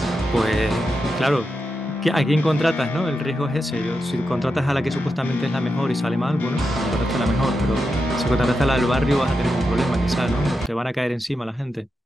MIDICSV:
0, 0, Header, 1, 4, 480
1, 0, Start_track
1, 0, Tempo, 336511
1, 1705, Time_signature, 4, 2, 24, 8
1, 15203, End_track
2, 0, Start_track
2, 0, Title_t, "Overdriven electric guitar"
2, 0, Program_c, 0, 29
2, 0, Note_on_c, 0, 41, 95
2, 0, Note_on_c, 0, 48, 101
2, 0, Note_on_c, 0, 53, 88
2, 242, Note_off_c, 0, 41, 0
2, 250, Note_off_c, 0, 48, 0
2, 259, Note_on_c, 0, 41, 87
2, 261, Note_off_c, 0, 53, 0
2, 267, Note_on_c, 0, 48, 94
2, 279, Note_on_c, 0, 53, 87
2, 491, Note_off_c, 0, 53, 0
2, 501, Note_off_c, 0, 48, 0
2, 508, Note_on_c, 0, 53, 97
2, 511, Note_off_c, 0, 41, 0
2, 518, Note_on_c, 0, 48, 86
2, 528, Note_on_c, 0, 41, 81
2, 737, Note_off_c, 0, 41, 0
2, 746, Note_off_c, 0, 48, 0
2, 752, Note_off_c, 0, 53, 0
2, 754, Note_on_c, 0, 41, 99
2, 763, Note_on_c, 0, 48, 112
2, 769, Note_on_c, 0, 53, 114
2, 1218, Note_off_c, 0, 41, 0
2, 1229, Note_off_c, 0, 48, 0
2, 1235, Note_on_c, 0, 41, 87
2, 1239, Note_off_c, 0, 53, 0
2, 1246, Note_on_c, 0, 48, 93
2, 1256, Note_on_c, 0, 53, 92
2, 1461, Note_off_c, 0, 53, 0
2, 1470, Note_off_c, 0, 48, 0
2, 1478, Note_on_c, 0, 53, 98
2, 1482, Note_off_c, 0, 41, 0
2, 1487, Note_on_c, 0, 48, 84
2, 1499, Note_on_c, 0, 41, 78
2, 1692, Note_off_c, 0, 48, 0
2, 1697, Note_off_c, 0, 53, 0
2, 1708, Note_off_c, 0, 41, 0
2, 1709, Note_on_c, 0, 48, 88
2, 1737, Note_on_c, 0, 55, 102
2, 1759, Note_on_c, 0, 60, 112
2, 3356, Note_off_c, 0, 60, 0
2, 3373, Note_off_c, 0, 48, 0
2, 3373, Note_on_c, 0, 60, 93
2, 3382, Note_off_c, 0, 55, 0
2, 3399, Note_on_c, 0, 55, 83
2, 3426, Note_on_c, 0, 48, 75
2, 3605, Note_off_c, 0, 60, 0
2, 3612, Note_off_c, 0, 48, 0
2, 3618, Note_off_c, 0, 55, 0
2, 3618, Note_on_c, 0, 51, 86
2, 3648, Note_on_c, 0, 58, 92
2, 3669, Note_on_c, 0, 63, 110
2, 5287, Note_off_c, 0, 51, 0
2, 5295, Note_on_c, 0, 41, 98
2, 5302, Note_off_c, 0, 58, 0
2, 5313, Note_off_c, 0, 63, 0
2, 5326, Note_on_c, 0, 48, 94
2, 5350, Note_on_c, 0, 53, 104
2, 6955, Note_off_c, 0, 41, 0
2, 6972, Note_on_c, 0, 41, 89
2, 6982, Note_off_c, 0, 48, 0
2, 6994, Note_off_c, 0, 53, 0
2, 7006, Note_on_c, 0, 48, 97
2, 7030, Note_on_c, 0, 53, 93
2, 7205, Note_off_c, 0, 41, 0
2, 7222, Note_off_c, 0, 48, 0
2, 7233, Note_off_c, 0, 53, 0
2, 7458, Note_on_c, 0, 46, 88
2, 7493, Note_on_c, 0, 53, 101
2, 7513, Note_on_c, 0, 58, 109
2, 9110, Note_off_c, 0, 58, 0
2, 9127, Note_on_c, 0, 58, 91
2, 9129, Note_off_c, 0, 46, 0
2, 9141, Note_off_c, 0, 53, 0
2, 9158, Note_on_c, 0, 53, 76
2, 9182, Note_on_c, 0, 46, 68
2, 9363, Note_off_c, 0, 58, 0
2, 9369, Note_off_c, 0, 46, 0
2, 9375, Note_on_c, 0, 48, 83
2, 9379, Note_off_c, 0, 53, 0
2, 9402, Note_on_c, 0, 55, 102
2, 9427, Note_on_c, 0, 60, 115
2, 11036, Note_off_c, 0, 60, 0
2, 11049, Note_off_c, 0, 48, 0
2, 11053, Note_on_c, 0, 60, 92
2, 11062, Note_off_c, 0, 55, 0
2, 11082, Note_on_c, 0, 55, 89
2, 11104, Note_on_c, 0, 48, 75
2, 11286, Note_off_c, 0, 48, 0
2, 11287, Note_off_c, 0, 60, 0
2, 11291, Note_on_c, 0, 51, 98
2, 11302, Note_off_c, 0, 55, 0
2, 11322, Note_on_c, 0, 58, 107
2, 11344, Note_on_c, 0, 63, 110
2, 12963, Note_on_c, 0, 41, 90
2, 12966, Note_off_c, 0, 51, 0
2, 12981, Note_off_c, 0, 58, 0
2, 12991, Note_on_c, 0, 48, 102
2, 12993, Note_off_c, 0, 63, 0
2, 13016, Note_on_c, 0, 53, 97
2, 14621, Note_off_c, 0, 41, 0
2, 14638, Note_on_c, 0, 41, 82
2, 14654, Note_off_c, 0, 48, 0
2, 14667, Note_off_c, 0, 53, 0
2, 14672, Note_on_c, 0, 48, 92
2, 14695, Note_on_c, 0, 53, 91
2, 14878, Note_off_c, 0, 41, 0
2, 14895, Note_off_c, 0, 48, 0
2, 14906, Note_off_c, 0, 53, 0
2, 15134, Note_on_c, 0, 46, 96
2, 15203, Note_off_c, 0, 46, 0
2, 15203, End_track
3, 0, Start_track
3, 0, Title_t, "Picked electric bass"
3, 0, Program_c, 1, 34
3, 25, Note_on_c, 1, 29, 90
3, 197, Note_off_c, 1, 29, 0
3, 276, Note_on_c, 1, 29, 91
3, 444, Note_off_c, 1, 29, 0
3, 502, Note_on_c, 1, 29, 88
3, 675, Note_off_c, 1, 29, 0
3, 764, Note_on_c, 1, 29, 98
3, 929, Note_off_c, 1, 29, 0
3, 991, Note_on_c, 1, 29, 92
3, 1161, Note_off_c, 1, 29, 0
3, 1236, Note_on_c, 1, 35, 97
3, 1577, Note_off_c, 1, 35, 0
3, 9395, Note_on_c, 1, 36, 112
3, 9838, Note_off_c, 1, 36, 0
3, 9875, Note_on_c, 1, 36, 94
3, 10095, Note_off_c, 1, 36, 0
3, 10122, Note_on_c, 1, 36, 91
3, 10339, Note_off_c, 1, 36, 0
3, 10358, Note_on_c, 1, 36, 107
3, 10577, Note_off_c, 1, 36, 0
3, 10588, Note_on_c, 1, 36, 92
3, 10812, Note_off_c, 1, 36, 0
3, 10833, Note_on_c, 1, 36, 91
3, 11055, Note_off_c, 1, 36, 0
3, 11074, Note_on_c, 1, 38, 93
3, 11295, Note_off_c, 1, 38, 0
3, 11315, Note_on_c, 1, 39, 111
3, 11759, Note_off_c, 1, 39, 0
3, 11794, Note_on_c, 1, 39, 93
3, 12015, Note_off_c, 1, 39, 0
3, 12027, Note_on_c, 1, 46, 93
3, 12252, Note_off_c, 1, 46, 0
3, 12278, Note_on_c, 1, 36, 102
3, 12498, Note_off_c, 1, 36, 0
3, 12515, Note_on_c, 1, 39, 100
3, 12735, Note_off_c, 1, 39, 0
3, 12757, Note_on_c, 1, 39, 103
3, 12977, Note_off_c, 1, 39, 0
3, 12984, Note_on_c, 1, 29, 98
3, 13210, Note_off_c, 1, 29, 0
3, 13234, Note_on_c, 1, 29, 110
3, 13678, Note_off_c, 1, 29, 0
3, 13706, Note_on_c, 1, 29, 95
3, 13931, Note_off_c, 1, 29, 0
3, 13942, Note_on_c, 1, 29, 92
3, 14168, Note_off_c, 1, 29, 0
3, 14187, Note_on_c, 1, 29, 100
3, 14410, Note_off_c, 1, 29, 0
3, 14435, Note_on_c, 1, 29, 103
3, 14655, Note_off_c, 1, 29, 0
3, 14670, Note_on_c, 1, 29, 92
3, 14892, Note_off_c, 1, 29, 0
3, 14909, Note_on_c, 1, 36, 93
3, 15131, Note_off_c, 1, 36, 0
3, 15149, Note_on_c, 1, 34, 107
3, 15203, Note_off_c, 1, 34, 0
3, 15203, End_track
4, 0, Start_track
4, 0, Title_t, "Drums"
4, 33, Note_on_c, 9, 38, 106
4, 176, Note_off_c, 9, 38, 0
4, 272, Note_on_c, 9, 36, 110
4, 272, Note_on_c, 9, 51, 74
4, 414, Note_off_c, 9, 51, 0
4, 415, Note_off_c, 9, 36, 0
4, 518, Note_on_c, 9, 38, 117
4, 660, Note_off_c, 9, 38, 0
4, 752, Note_on_c, 9, 51, 85
4, 755, Note_on_c, 9, 36, 117
4, 895, Note_off_c, 9, 51, 0
4, 897, Note_off_c, 9, 36, 0
4, 1003, Note_on_c, 9, 38, 121
4, 1146, Note_off_c, 9, 38, 0
4, 1233, Note_on_c, 9, 38, 58
4, 1235, Note_on_c, 9, 36, 102
4, 1375, Note_off_c, 9, 38, 0
4, 1378, Note_off_c, 9, 36, 0
4, 1474, Note_on_c, 9, 38, 96
4, 1617, Note_off_c, 9, 38, 0
4, 9391, Note_on_c, 9, 36, 111
4, 9393, Note_on_c, 9, 49, 104
4, 9534, Note_off_c, 9, 36, 0
4, 9535, Note_off_c, 9, 49, 0
4, 9640, Note_on_c, 9, 38, 110
4, 9783, Note_off_c, 9, 38, 0
4, 9874, Note_on_c, 9, 36, 113
4, 9880, Note_on_c, 9, 51, 84
4, 10017, Note_off_c, 9, 36, 0
4, 10022, Note_off_c, 9, 51, 0
4, 10117, Note_on_c, 9, 38, 117
4, 10260, Note_off_c, 9, 38, 0
4, 10352, Note_on_c, 9, 36, 127
4, 10357, Note_on_c, 9, 51, 85
4, 10495, Note_off_c, 9, 36, 0
4, 10500, Note_off_c, 9, 51, 0
4, 10594, Note_on_c, 9, 38, 117
4, 10737, Note_off_c, 9, 38, 0
4, 10831, Note_on_c, 9, 51, 75
4, 10832, Note_on_c, 9, 36, 117
4, 10974, Note_off_c, 9, 36, 0
4, 10974, Note_off_c, 9, 51, 0
4, 11075, Note_on_c, 9, 38, 120
4, 11218, Note_off_c, 9, 38, 0
4, 11311, Note_on_c, 9, 36, 114
4, 11313, Note_on_c, 9, 51, 76
4, 11454, Note_off_c, 9, 36, 0
4, 11456, Note_off_c, 9, 51, 0
4, 11556, Note_on_c, 9, 38, 122
4, 11699, Note_off_c, 9, 38, 0
4, 11795, Note_on_c, 9, 36, 125
4, 11798, Note_on_c, 9, 51, 80
4, 11938, Note_off_c, 9, 36, 0
4, 11941, Note_off_c, 9, 51, 0
4, 12034, Note_on_c, 9, 38, 121
4, 12177, Note_off_c, 9, 38, 0
4, 12274, Note_on_c, 9, 36, 121
4, 12282, Note_on_c, 9, 51, 87
4, 12417, Note_off_c, 9, 36, 0
4, 12425, Note_off_c, 9, 51, 0
4, 12513, Note_on_c, 9, 38, 119
4, 12656, Note_off_c, 9, 38, 0
4, 12751, Note_on_c, 9, 51, 81
4, 12752, Note_on_c, 9, 36, 109
4, 12893, Note_off_c, 9, 51, 0
4, 12895, Note_off_c, 9, 36, 0
4, 12992, Note_on_c, 9, 38, 120
4, 13135, Note_off_c, 9, 38, 0
4, 13232, Note_on_c, 9, 36, 107
4, 13236, Note_on_c, 9, 51, 78
4, 13375, Note_off_c, 9, 36, 0
4, 13378, Note_off_c, 9, 51, 0
4, 13470, Note_on_c, 9, 38, 112
4, 13612, Note_off_c, 9, 38, 0
4, 13702, Note_on_c, 9, 51, 89
4, 13706, Note_on_c, 9, 36, 115
4, 13845, Note_off_c, 9, 51, 0
4, 13849, Note_off_c, 9, 36, 0
4, 13948, Note_on_c, 9, 38, 121
4, 14091, Note_off_c, 9, 38, 0
4, 14178, Note_on_c, 9, 51, 89
4, 14186, Note_on_c, 9, 36, 125
4, 14320, Note_off_c, 9, 51, 0
4, 14328, Note_off_c, 9, 36, 0
4, 14424, Note_on_c, 9, 38, 114
4, 14567, Note_off_c, 9, 38, 0
4, 14666, Note_on_c, 9, 36, 110
4, 14666, Note_on_c, 9, 51, 77
4, 14808, Note_off_c, 9, 36, 0
4, 14808, Note_off_c, 9, 51, 0
4, 14906, Note_on_c, 9, 38, 121
4, 15049, Note_off_c, 9, 38, 0
4, 15138, Note_on_c, 9, 51, 74
4, 15146, Note_on_c, 9, 36, 112
4, 15203, Note_off_c, 9, 36, 0
4, 15203, Note_off_c, 9, 51, 0
4, 15203, End_track
0, 0, End_of_file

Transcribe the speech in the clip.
Pues claro, ¿a quién contratas, no? El riesgo es ese. Yo, si contratas a la que supuestamente es la mejor y sale mal, bueno, pues contrataste a la mejor, pero si contrataste a la del barrio vas a tener un problema quizá, ¿no? Los te van a caer encima la gente.